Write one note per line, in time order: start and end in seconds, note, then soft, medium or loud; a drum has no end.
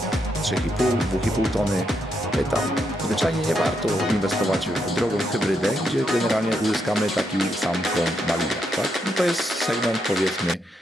0.00 10.54 G#2 medium
0.00 0.08 F#3 medium
0.00 snare soft
0.00 closed hi-hat medium
0.13 0.17 B3 medium
0.13 kick loud
0.13 snare loud
0.13 snare medium
0.13 closed hi-hat medium
0.13 ride medium
0.25 0.30 G#3 loud
0.25 closed hi-hat medium
0.35 0.41 D#3 medium
0.35 open hi-hat medium
0.35 ride medium
0.47 0.50 G#2 medium
0.47 closed hi-hat medium
0.57 0.61 G#2 loud
0.57 kick loud
0.57 snare medium
0.57 closed hi-hat medium
0.57 ride loud
0.69 0.74 G#3 medium
0.69 closed hi-hat medium
0.79 0.89 G#2 loud
0.79 0.89 B3 medium
0.79 0.89 G#4 medium
0.79 0.89 D#5 medium
0.79 snare soft
0.79 open hi-hat loud
0.79 ride medium
0.91 0.99 G#2 medium
0.91 closed hi-hat medium
0.91 ride soft
1.01 1.05 B3 medium
1.01 kick loud
1.01 snare medium
1.01 snare loud
1.01 closed hi-hat medium
1.01 ride loud
1.13 1.16 G#2 loud
1.13 closed hi-hat medium
1.23 1.36 G#1 loud
1.23 kick medium
1.23 open hi-hat loud
1.23 ride medium
1.35 1.41 F#2 medium
1.35 closed hi-hat medium
1.35 ride soft
1.45 1.52 G#2 medium
1.45 kick loud
1.45 snare medium
1.45 closed hi-hat medium
1.45 ride medium
1.57 1.65 C#3 medium
1.57 closed hi-hat medium
1.67 1.80 G#2 medium
1.67 open hi-hat loud
1.67 ride medium
1.79 1.82 C#3 medium
1.79 closed hi-hat medium
1.89 1.93 B3 medium
1.89 kick loud
1.89 snare loud
1.89 snare medium
1.89 closed hi-hat medium
1.89 ride medium
2.01 2.04 B2 medium
2.01 closed hi-hat medium
2.11 2.18 G#1 loud
2.11 open hi-hat medium
2.11 ride medium
2.23 2.29 F#2 loud
2.23 closed hi-hat medium
2.33 2.40 G#2 medium
2.33 kick loud
2.33 snare medium
2.33 closed hi-hat medium
2.33 ride medium
2.45 2.54 C#3 medium
2.45 closed hi-hat medium
2.55 2.59 G#2 medium
2.55 2.66 B3 medium
2.55 2.66 G#4 medium
2.55 2.66 D#5 medium
2.55 open hi-hat loud
2.55 ride medium
2.67 2.73 F#3 loud
2.67 closed hi-hat soft
2.77 2.81 B3 medium
2.77 kick loud
2.77 snare loud
2.77 snare medium
2.77 closed hi-hat medium
2.77 ride medium
2.89 2.95 G#3 loud
2.89 closed hi-hat soft
2.99 3.06 D#3 medium
2.99 open hi-hat loud
2.99 ride medium
3.11 3.17 F#2 medium
3.11 snare soft
3.11 closed hi-hat medium
3.21 3.28 G#2 medium
3.21 kick loud
3.21 snare medium
3.21 closed hi-hat medium
3.21 ride loud
3.33 3.39 G#2 medium
3.33 snare soft
3.33 closed hi-hat soft
3.43 3.50 G#2 loud
3.43 open hi-hat loud
3.43 ride medium
3.55 3.61 F#3 medium
3.55 3.64 B3 medium
3.55 3.64 G#4 medium
3.55 3.64 D#5 loud
3.55 snare soft
3.55 closed hi-hat medium
3.66 3.70 B3 medium
3.66 kick loud
3.66 snare loud
3.66 snare medium
3.66 closed hi-hat medium
3.66 ride medium
3.77 3.83 G#3 loud
3.77 closed hi-hat medium
3.88 3.94 D#3 medium
3.88 snare loud
3.88 open hi-hat medium
3.88 ride medium
4.00 4.03 G#2 medium
4.00 4.09 B3 medium
4.00 4.09 G#4 medium
4.00 4.09 D#5 loud
4.00 closed hi-hat medium
4.10 4.14 G#2 loud
4.10 kick loud
4.10 snare medium
4.10 closed hi-hat medium
4.10 ride medium
4.10 tambourine medium
4.22 4.27 G#3 medium
4.22 closed hi-hat medium
4.22 tambourine soft
4.32 4.42 G#2 loud
4.32 4.42 B3 medium
4.32 4.42 G#4 medium
4.32 4.42 D#5 medium
4.32 snare medium
4.32 snare soft
4.32 open hi-hat loud
4.32 ride medium
4.43 4.52 G#2 medium
4.43 closed hi-hat soft
4.43 mid tom medium
4.43 ride soft
4.43 tambourine medium
4.54 4.58 B3 medium
4.54 kick loud
4.54 snare loud
4.54 snare medium
4.54 closed hi-hat medium
4.54 ride medium
4.54 tambourine medium
4.66 4.69 G#2 loud
4.66 closed hi-hat soft
4.66 mid tom medium
4.66 tambourine soft
4.76 4.89 G#1 loud
4.76 kick medium
4.76 snare medium
4.76 open hi-hat medium
4.76 ride medium
4.88 4.94 F#2 medium
4.88 closed hi-hat soft
4.88 ride soft
4.88 tambourine medium
4.98 5.05 G#2 medium
4.98 kick loud
4.98 snare medium
4.98 closed hi-hat medium
4.98 ride medium
4.98 tambourine medium
5.10 5.18 C#3 medium
5.10 closed hi-hat medium
5.10 tambourine soft
5.20 5.33 G#2 medium
5.20 snare medium
5.20 open hi-hat loud
5.20 ride medium
5.32 5.35 C#3 medium
5.32 closed hi-hat medium
5.32 tambourine medium
5.42 5.46 B3 medium
5.42 kick loud
5.42 snare medium
5.42 snare loud
5.42 closed hi-hat medium
5.42 ride medium
5.42 tambourine medium
5.54 5.57 B2 medium
5.54 closed hi-hat soft
5.54 tambourine soft
5.64 5.71 G#1 loud
5.64 snare medium
5.64 open hi-hat loud
5.64 ride medium
5.76 5.82 F#2 loud
5.76 closed hi-hat soft
5.76 tambourine medium
5.86 5.93 G#2 medium
5.86 kick loud
5.86 snare medium
5.86 closed hi-hat medium
5.86 ride loud
5.86 tambourine medium
5.98 6.07 C#3 medium
5.98 closed hi-hat soft
5.98 tambourine soft
6.08 6.12 G#2 medium
6.08 6.19 B3 medium
6.08 6.19 G#4 medium
6.08 6.19 D#5 medium
6.08 snare medium
6.08 open hi-hat loud
6.08 ride medium
6.20 6.26 F#3 loud
6.20 closed hi-hat soft
6.20 mid tom medium
6.20 tambourine medium
6.30 6.34 B3 medium
6.30 kick loud
6.30 snare medium
6.30 snare loud
6.30 closed hi-hat medium
6.30 ride medium
6.30 tambourine medium
6.42 6.48 G#3 loud
6.42 closed hi-hat soft
6.42 mid tom medium
6.42 tambourine soft
6.52 6.59 D#3 medium
6.52 snare medium
6.52 open hi-hat medium
6.52 ride medium
6.64 6.70 F#2 loud
6.64 snare soft
6.64 closed hi-hat soft
6.64 tambourine medium
6.74 6.81 G#2 medium
6.74 kick loud
6.74 snare medium
6.74 closed hi-hat medium
6.74 ride medium
6.74 tambourine medium
6.86 6.92 G#2 medium
6.86 snare soft
6.86 closed hi-hat soft
6.86 tambourine soft
6.96 7.03 G#2 loud
6.96 snare medium
6.96 open hi-hat loud
6.96 ride medium
7.08 7.14 F#3 medium
7.08 snare soft
7.08 closed hi-hat soft
7.08 tambourine medium
7.18 7.23 B3 medium
7.18 kick loud
7.18 snare loud
7.18 snare medium
7.18 closed hi-hat medium
7.18 ride loud
7.30 7.36 G#3 loud
7.30 closed hi-hat soft
7.30 tambourine soft
7.41 7.47 D#3 medium
7.41 snare medium
7.41 open hi-hat medium
7.41 ride medium
7.52 7.56 G#2 medium
7.52 snare soft
7.52 closed hi-hat medium
7.52 tambourine medium
7.63 7.67 G#2 loud
7.63 kick loud
7.63 snare loud
7.63 closed hi-hat medium
7.63 ride loud
7.63 tambourine medium
7.74 7.80 G#3 medium
7.74 snare medium
7.74 closed hi-hat medium
7.74 tambourine soft
7.85 7.95 G#2 loud
7.85 7.95 B3 medium
7.85 7.95 G#4 medium
7.85 7.95 D#5 medium
7.85 snare loud
7.85 snare soft
7.85 open hi-hat loud
7.85 ride medium
7.97 8.05 G#2 medium
7.97 snare medium
7.97 closed hi-hat soft
7.97 mid tom medium
7.97 ride soft
7.97 tambourine medium
8.06 8.11 B3 medium
8.06 kick loud
8.06 snare loud
8.06 closed hi-hat medium
8.06 ride medium
8.06 tambourine medium
8.19 8.22 G#2 loud
8.19 snare medium
8.19 closed hi-hat soft
8.19 mid tom medium
8.19 tambourine soft
8.29 8.42 G#1 loud
8.29 kick medium
8.29 snare loud
8.29 open hi-hat medium
8.29 ride medium
8.41 8.46 F#2 medium
8.41 snare medium
8.41 closed hi-hat medium
8.41 ride soft
8.41 tambourine medium
8.51 8.58 G#2 medium
8.51 kick loud
8.51 snare loud
8.51 closed hi-hat medium
8.51 ride medium
8.51 tambourine medium
8.63 8.71 C#3 medium
8.63 snare medium
8.63 closed hi-hat medium
8.63 tambourine soft
8.73 8.86 G#2 medium
8.73 snare loud
8.73 open hi-hat loud
8.73 ride medium
8.84 8.88 C#3 medium
8.84 snare medium
8.84 snare loud
8.84 closed hi-hat medium
8.84 ride medium
8.84 tambourine medium
8.94 8.99 B3 medium
8.94 kick loud
8.94 snare loud
8.94 closed hi-hat medium
8.94 ride medium
8.94 tambourine medium
9.07 9.10 B2 medium
9.07 snare medium
9.07 snare loud
9.07 closed hi-hat soft
9.07 ride medium
9.07 tambourine soft
9.17 9.24 G#1 loud
9.17 snare loud
9.17 open hi-hat medium
9.17 ride medium
9.29 9.35 F#2 loud
9.29 snare medium
9.29 closed hi-hat medium
9.29 tambourine medium
9.39 9.46 G#2 medium
9.39 kick loud
9.39 snare loud
9.39 closed hi-hat medium
9.39 ride medium
9.51 9.60 C#3 medium
9.51 snare loud
9.51 closed hi-hat medium
9.51 tambourine soft
9.61 9.65 G#2 medium
9.61 9.71 B3 medium
9.61 9.71 G#4 medium
9.61 9.71 D#5 medium
9.61 kick medium
9.61 snare loud
9.61 open hi-hat loud
9.61 ride medium
9.73 9.79 F#3 loud
9.73 snare medium
9.73 closed hi-hat soft
9.73 mid tom medium
9.73 tambourine medium
9.83 9.87 B3 medium
9.83 kick loud
9.83 snare loud
9.83 closed hi-hat medium
9.83 ride medium
9.83 tambourine medium
9.95 10.01 G#3 loud
9.95 snare medium
9.95 closed hi-hat medium
9.95 mid tom medium
9.95 tambourine soft
10.05 10.12 D#3 medium
10.05 snare loud
10.05 open hi-hat medium
10.05 ride medium
10.17 10.23 F#2 loud
10.17 snare medium
10.17 snare soft
10.17 closed hi-hat medium
10.17 tambourine medium
10.27 10.34 G#2 medium
10.27 kick loud
10.27 snare loud
10.27 closed hi-hat medium
10.27 ride medium
10.27 tambourine medium
10.39 10.45 G#2 medium
10.39 snare medium
10.39 snare soft
10.39 closed hi-hat medium
10.39 tambourine soft
10.49 10.54 F#2 medium
10.49 snare loud
10.49 mid tom medium
10.49 open hi-hat loud
10.49 ride medium